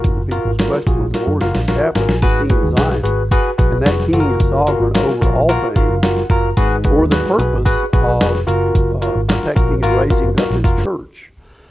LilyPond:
<<
  \new Staff \with { instrumentName = "Tine electric piano" } { \time 4/4 \key fis \major \tempo 4 = 110 <eis' fis' ais'>8 <eis' fis' ais'>8 <eis' fis' ais'>8 <eis' fis' gis'>8 <eis' fis' ais'>8 <eis' fis' ais' eis''>8 <eis' fis' ais' fis''>8 <eis' fis' ais' gis''>8 | <fis' gis' b'>8 <fis' gis' b'>8 <fis' gis' b'>8 <fis' gis' b'>8 <fis' gis' b'>8 <fis' gis' b'>8 <fis' gis' b'>8 <eis' fis' a' ais'>8~ | <eis' fis' a' ais'>8 <eis' fis' ais'>8 <eis' fis' ais'>8 <eis' fis' ais'>8 <eis' fis' ais'>8 <eis' fis' ais' eis''>8 <eis' fis' ais' fis''>8 <eis' fis' ais' ais''>8 | <fis' gis' b'>8 <fis' gis' b'>8 <fis' gis' b'>8 <fis' gis' b'>8 <fis' gis' b'>8 <fis' gis' b'>8 <fis' gis' b'>8 <eis' fis' ais'>8~ |
<eis' fis' ais'>8 <eis' fis' ais'>8 <eis' fis' ais'>8 <eis' fis' ais'>8 <eis' fis' ais'>8 <eis' fis' ais'>8 <eis' fis' ais'>8 <eis' fis' ais'>8 | }
  \new Staff \with { instrumentName = "Tine electric piano" } { \clef bass \time 4/4 \key fis \major r1 | gis,4. r2 r8 | r1 | gis,4. r2 r8 |
r1 | }
  \new Staff \with { instrumentName = "Picked electric bass" } { \clef bass \time 4/4 \key fis \major fis,,8. gis,,8 r16 ais,,16 ais,,16 r16 fis,16 fis,,16 ais,,16 ais,,16 r16 gis,,16 ais,,16 | gis,,8. dis,16 b,,8 gis,,8. r16 ais,,16 b,,16 eis,,8 fis,,8 | fis,,8. gis,,8 r16 ais,,16 ais,,8 r16 gis,,16 fis,,8. fis,,8 | gis,,8. dis,8 r16 b,,16 gis,,8 r16 ais,,16 b,,16 eis,,8 fis,,8 |
fis,,8. gis,,8 r16 ais,,16 ais,,16 gis,,8 r16 fis,,16 r16 ais,,16 eis,,16 fis,,16 | }
  \new DrumStaff \with { instrumentName = "Drums" } \drummode { \time 4/4 <hh bd>8 hh8 <hh sn>16 sn16 <hh bd>8 <hh sn>8 <hh sn>16 sn16 <hh sn>8 <hh sn>16 sn16 | <hh bd>8 <hh bd>8 <hh sn>16 sn16 hh8 <hh bd>8 <hh bd>8 <hh sn>16 sn16 hh8 | <hh bd>8 hh8 <hh sn>16 sn16 <hh bd>8 hh8 <hh bd>8 <hh sn>16 sn16 <hh bd>8 | <hh bd>8 <hh bd>8 <hh sn>16 sn16 hh8 <hh bd>8 <hh bd>8 <hh sn>16 sn16 hh8 |
<hh bd>8 hh8 <hh sn>16 sn16 <hh bd>8 hh8 <hh bd>8 <hh sn>16 sn16 <hh bd>16 sn16 | }
>>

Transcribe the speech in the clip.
to the people's question. The Lord has established his king in Zion, and that king is sovereign over all things for the purpose of uh, protecting and raising up his church.